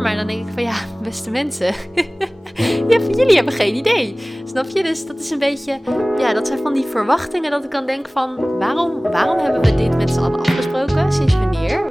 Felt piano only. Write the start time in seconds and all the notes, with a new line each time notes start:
Already playing: F#2 A3 C#4 E4 G#4
2.58 A2 B3
2.64 C#4 E4
2.70 G#4
5.87 B3
5.91 D#4 F#4
5.99 G#4
8.37 B3 D#4 F#4
8.43 B4
9.04 G#4 D#5
9.21 C#5 F#5
9.48 G#4 D#5
9.55 E3 B3
9.61 C#4 F#4
9.66 G#4